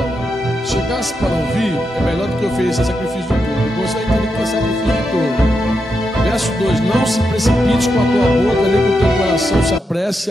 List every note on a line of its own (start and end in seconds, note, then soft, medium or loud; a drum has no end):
0.00 0.16 B3 medium
0.00 3.26 E4 medium
0.00 3.25 G4 medium
0.00 0.16 B4 medium
0.00 0.18 B4 medium
0.00 3.26 B4 medium
0.00 0.18 E5 medium
0.00 3.25 E5 medium
0.00 3.27 E5 medium
0.00 3.27 G5 medium
0.18 0.26 E1 soft
0.18 0.27 E2 soft
0.18 0.71 G4 medium
0.18 0.27 B4 soft
0.18 0.27 D5 soft
0.18 0.71 G5 medium
0.44 0.52 E1 soft
0.44 0.52 E2 soft
0.44 0.54 B4 soft
0.44 0.53 E5 soft
0.69 0.78 E1 medium
0.69 0.78 E2 medium
0.69 0.97 E4 medium
0.69 0.94 B4 medium
0.69 0.94 E5 medium
0.69 0.97 E5 medium
0.69 taiko medium
0.97 1.10 D4 medium
0.97 1.10 D5 medium
1.11 1.24 C4 medium
1.11 1.24 C5 medium
1.22 1.30 E1 medium
1.22 1.30 E2 medium
1.22 1.73 B3 medium
1.22 1.47 B4 medium
1.22 1.73 B4 medium
1.22 1.47 E5 medium
1.22 taiko medium
1.48 1.56 E1 soft
1.48 1.56 E2 soft
1.48 1.57 B4 soft
1.48 1.58 D5 soft
1.74 1.82 E1 soft
1.74 1.82 E2 soft
1.74 2.00 B3 medium
1.74 2.00 B4 medium
1.74 1.84 B4 soft
1.74 1.84 E5 soft
1.99 2.07 E1 medium
1.99 2.08 E2 medium
1.99 2.13 D4 medium
1.99 2.25 B4 medium
1.99 2.14 D5 medium
1.99 2.25 E5 medium
1.99 taiko medium
2.15 2.28 C4 medium
2.15 2.28 C5 soft
2.25 2.33 E1 medium
2.25 2.34 E2 soft
2.25 3.29 B3 medium
2.25 2.35 B4 soft
2.25 3.31 B4 medium
2.25 2.35 D5 soft
2.52 2.60 E1 soft
2.52 2.60 E2 soft
2.52 2.61 B4 soft
2.52 2.60 E5 soft
2.77 2.86 E1 medium
2.77 2.85 E2 medium
2.77 3.02 B4 medium
2.77 3.02 E5 medium
2.77 taiko medium
3.29 3.38 A1 medium
3.29 3.38 A2 medium
3.29 4.33 A3 medium
3.29 7.30 E4 medium
3.29 7.30 A4 medium
3.29 4.33 A4 medium
3.29 7.30 C5 medium
3.29 3.55 C5 medium
3.29 7.30 E5 medium
3.29 3.55 E5 medium
3.29 7.42 E5 medium
3.29 7.42 A5 medium
3.29 taiko medium
3.56 3.65 A1 medium
3.56 3.65 A2 soft
3.56 3.65 C5 soft
3.56 3.64 D5 soft
3.82 3.90 A1 soft
3.82 3.91 A2 soft
3.82 3.90 C5 soft
3.82 3.90 E5 soft
4.08 4.16 A1 medium
4.08 4.17 A2 medium
4.08 4.33 C5 medium
4.08 4.33 E5 medium
4.08 taiko medium
4.34 4.42 A1 medium
4.34 4.44 A2 soft
4.34 4.86 E4 medium
4.34 4.44 C5 soft
4.34 4.44 D5 soft
4.34 4.85 E5 medium
4.61 4.69 A1 medium
4.61 4.70 A2 medium
4.61 4.70 C5 medium
4.61 4.69 E5 medium
4.85 4.95 A1 medium
4.85 4.94 A2 medium
4.85 5.12 D4 medium
4.85 5.11 C5 medium
4.85 5.11 D5 medium
4.85 5.11 E5 medium
4.85 taiko medium
5.12 5.25 C4 medium
5.12 5.25 C5 medium
5.26 5.39 B3 medium
5.26 5.38 B4 medium
5.37 5.47 A1 medium
5.37 5.47 A2 medium
5.37 5.75 A3 medium
5.37 5.89 A4 medium
5.37 5.62 C5 medium
5.37 5.63 E5 medium
5.37 taiko medium
5.65 5.73 A1 medium
5.65 5.73 A2 medium
5.65 5.73 C5 soft
5.65 5.73 D5 medium
5.89 5.98 A1 medium
5.89 5.99 A2 medium
5.89 6.16 A3 medium
5.89 6.16 A4 medium
5.89 5.97 C5 medium
5.89 5.97 E5 medium
6.15 6.23 A1 medium
6.15 6.25 A2 medium
6.15 6.29 C4 medium
6.15 6.28 C5 medium
6.15 6.40 C5 medium
6.15 6.40 E5 medium
6.15 taiko medium
6.30 6.42 B3 medium
6.30 6.42 B4 medium
6.42 6.50 A1 medium
6.42 6.51 A2 medium
6.42 7.44 A3 medium
6.42 7.46 A4 medium
6.42 6.50 C5 soft
6.42 6.50 D5 medium
6.66 6.75 A1 medium
6.66 6.77 A2 medium
6.66 6.74 C5 medium
6.66 6.75 E5 medium
6.66 taiko low-mid medium
6.92 7.01 A1 medium
6.92 7.02 A2 medium
6.92 7.17 C5 medium
6.92 7.17 E5 medium
6.92 taiko high medium
7.20 taiko low medium
7.45 7.54 E1 medium
7.45 7.54 E2 medium
7.45 8.49 B3 loud
7.45 9.79 E4 medium
7.45 9.79 G4 medium
7.45 7.70 B4 medium
7.45 8.50 B4 medium
7.45 9.79 B4 medium
7.45 7.70 E5 medium
7.45 9.79 E5 medium
7.45 9.79 G5 medium
7.45 taiko medium
7.71 7.79 E1 medium
7.71 7.79 E2 medium
7.71 7.79 B4 soft
7.71 7.79 D5 medium
7.97 8.05 E1 medium
7.97 8.05 E2 medium
7.97 8.06 B4 medium
7.97 8.05 E5 medium
8.22 8.31 E1 medium
8.22 8.31 E2 medium
8.22 8.47 B4 medium
8.22 8.47 E5 medium
8.22 taiko medium
8.48 8.57 E1 medium
8.48 8.58 E2 medium
8.48 9.01 G4 loud
8.48 8.56 B4 medium
8.48 8.56 D5 medium
8.48 9.02 G5 medium
8.75 8.83 E1 medium
8.75 8.84 E2 medium
8.75 8.83 B4 medium
8.75 8.84 E5 medium
9.01 9.09 E1 medium
9.01 9.09 E2 medium
9.01 9.28 F#4 medium
9.01 9.26 B4 medium
9.01 9.26 E5 medium
9.01 9.27 F#5 loud
9.01 taiko medium
9.26 9.40 E4 medium
9.26 9.40 E5 medium
9.39 9.54 D4 medium
9.39 9.53 D5 medium
9.53 9.61 E1 medium
9.53 9.61 E2 medium
9.53 9.79 E4 loud
9.53 9.77 B4 medium
9.53 9.79 E5 loud
9.53 9.78 E5 medium
9.53 taiko medium